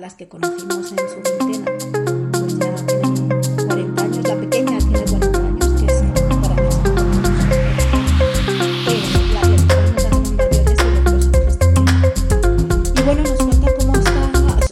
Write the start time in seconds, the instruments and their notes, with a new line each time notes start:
0.43 ambient pad C3 F3 G#3 D#4, synth pluck F4, shaker
0.58 shaker
0.70 synth pluck F4, shaker
0.86 shaker
0.98 synth pluck C5, shaker
1.25 synth pluck C5, shaker
1.40 synth pluck C4, shaker
1.53 shaker
1.67 synth pluck C5
1.80 shaker
1.94 synth pluck G#4, shaker
2.07 synth pluck F4, shaker
2.34 synth pluck F4, shaker
2.49 shaker
2.61 synth pluck C5, shaker
2.77 shaker
2.88 synth pluck C5, shaker
3.03 synth pluck C4, shaker
3.16 shaker
3.30 synth pluck C5
3.43 shaker
3.58 synth pluck G#4, shaker
3.70 synth pluck F4, shaker
3.97 synth pluck F4, shaker
4.13 shaker
4.25 synth pluck C5, shaker
4.52 synth pluck C5, shaker
4.67 synth pluck C4, shaker
4.79 analog synth bass C2, ambient pad C3 G3 A#3, riser, shaker
4.94 synth pluck C5, muted conga, high conga, shaker
5.06 analog synth bass G1, high conga, shaker
5.22 synth pluck G4, muted conga, shaker
5.34 synth pluck F4, shaker
5.61 analog synth bass C2, synth pluck F4, shaker
5.77 shaker
5.88 synth pluck C5, shaker
6.03 high conga
6.15 analog synth bass G1, synth pluck C5, low conga, shaker
6.31 synth pluck C4, shaker
6.43 high conga, shaker
6.58 synth pluck C5, muted conga
6.70 low conga, shaker
6.85 synth pluck G4, muted conga, shaker
6.96 ambient pad C4, synth pluck F4, shaker
7.13 muted conga, high conga, shaker
7.24 analog synth bass G1, synth pluck F4, high conga, shaker
7.40 muted conga, low conga, shaker
7.51 synth pluck C5, shaker
7.78 analog synth bass C2, synth pluck C5, shaker
7.93 synth pluck C4, shaker
8.06 analog synth bass D#2, shaker
8.20 synth pluck C5
8.34 analog synth bass G1, muted conga, high conga, shaker
8.48 synth pluck G4, shaker
8.60 synth pluck F4, muted conga, shaker
8.87 synth pluck F4, low conga, shaker
9.03 muted conga, high conga, shaker
9.15 analog synth bass F1, synth pluck F4, kick, open hi-hat, shaker
9.31 shaker
9.42 analog synth bass F2, synth pluck F4, shaker
9.57 open hi-hat, muted conga, high conga, low conga, shaker
9.70 synth pluck C5, clap, open hi-hat, shaker
9.86 shaker
9.97 analog synth bass F1, synth pluck C5, muted conga, high conga, shaker
10.12 synth pluck C4, kick, open hi-hat, muted conga, shaker
10.25 open hi-hat, shaker
10.39 synth pluck C5, shaker
10.51 analog synth bass C2, low conga, shaker
10.67 synth pluck G#4, kick, open hi-hat, shaker
10.79 synth pluck F4, clap, open hi-hat, shaker
10.93 muted conga, shaker
11.06 synth pluck F4, high conga, shaker
11.22 open hi-hat, shaker
11.34 synth pluck C5, kick, open hi-hat, shaker
11.50 shaker
11.61 analog synth bass F2, synth pluck C5, shaker
11.76 synth pluck C4, open hi-hat, muted conga, high conga, low conga, shaker
11.88 clap, open hi-hat, shaker
12.03 synth pluck C5, shaker
12.16 analog synth bass F1, muted conga, high conga, shaker
12.30 synth pluck G#4, kick, open hi-hat, muted conga, shaker
12.43 analog synth bass G#1, synth pluck F4, open hi-hat, shaker
12.58 low conga, shaker
12.70 analog synth bass D#1, synth pluck F4, kick, high conga, shaker
12.85 open hi-hat, shaker
12.97 synth pluck C5, clap, open hi-hat, low conga, shaker
13.12 kick, shaker
13.25 synth pluck C5, muted conga, shaker
13.40 synth pluck C4, open hi-hat, shaker
13.52 analog synth bass C2, kick, open hi-hat, shaker
13.67 synth pluck C5, shaker
13.79 analog synth bass G1, shaker
13.94 synth pluck G4, open hi-hat, muted conga, high conga, low conga, shaker
14.06 synth pluck F4, clap, open hi-hat, shaker
14.23 shaker
14.33 analog synth bass C2, synth pluck F4, muted conga, high conga, shaker
14.48 kick, open hi-hat, muted conga, shaker
14.61 synth pluck C5, open hi-hat, shaker